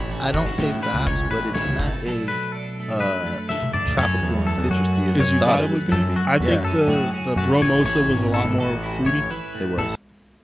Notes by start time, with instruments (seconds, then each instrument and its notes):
Already playing: picked electric bass A1, clean electric guitar A2 C#4 E4 F#4
0.09 clean electric guitar E3, closed hi-hat
0.33 clean electric guitar C#4 F#4, kick, closed hi-hat
0.46 clean electric guitar E4, snare
0.58 picked electric bass A2, clean electric guitar C#4, snare, closed hi-hat
0.82 clean electric guitar A2 B4, closed hi-hat
0.94 picked electric bass C#2, closed hi-hat
1.07 clean electric guitar C#4 C#5, kick, closed hi-hat
1.31 picked electric bass A1, clean electric guitar F#4 B4, closed hi-hat
1.54 clean electric guitar C#5, snare, closed hi-hat
1.59 clean electric guitar E4
1.66 picked electric bass C#2
1.79 clean electric guitar A2 A4, kick, closed hi-hat
1.92 closed hi-hat
2.06 clean electric guitar B2 F#3 A3 D4 A4
2.28 clean electric guitar F#3 B4
2.52 clean electric guitar D4 A4
2.80 clean electric guitar A3
3.00 clean electric guitar F#2 B4
3.26 clean electric guitar A3
3.49 clean electric guitar A4 E5, snare
3.62 mid tom
3.73 clean electric guitar D4 D5, mid tom
3.86 floor tom
3.97 picked electric bass F#2, clean electric guitar F#2 F#3 A3 C#5
4.01 clean electric guitar C#4 A4
4.22 picked electric bass E2, clean electric guitar F#3
4.47 clean electric guitar A3 A4
4.58 picked electric bass E2
4.71 picked electric bass F#2, clean electric guitar C#4 F#4
4.96 clean electric guitar F#4
5.08 clean electric guitar G#4
5.19 picked electric bass F#2, clean electric guitar C#4 C#5
5.43 clean electric guitar A3 B4
5.67 clean electric guitar F#3
5.91 clean electric guitar F#2 A4, picked electric bass F#2
6.16 clean electric guitar F#3 F#4
6.40 picked electric bass E2, clean electric guitar A3
6.52 picked electric bass F#2
6.64 clean electric guitar C#4 A4
6.88 picked electric bass A2, clean electric guitar F#4 G#4
7.14 clean electric guitar C#4
7.36 picked electric bass F#2, clean electric guitar A3 F#4
7.62 picked electric bass A1, clean electric guitar C#5
7.85 picked electric bass A1, clean electric guitar E3 C#5
8.08 picked electric bass G#1, clean electric guitar C#4
8.34 clean electric guitar E4 A4
8.44 picked electric bass G#1
8.56 picked electric bass A1, clean electric guitar F#4
8.60 clean electric guitar A4
8.83 clean electric guitar E4
9.05 picked electric bass A1, clean electric guitar C#4 C#5
9.30 clean electric guitar E3 B4
9.55 clean electric guitar A2
9.78 picked electric bass A1, clean electric guitar E3 A4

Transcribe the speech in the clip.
I don't taste the hops, but it's not as uh tropical and citrusy as, As I you thought, it was gonna be. I Yeah, think the the Bromosa was a lot more fruity it was.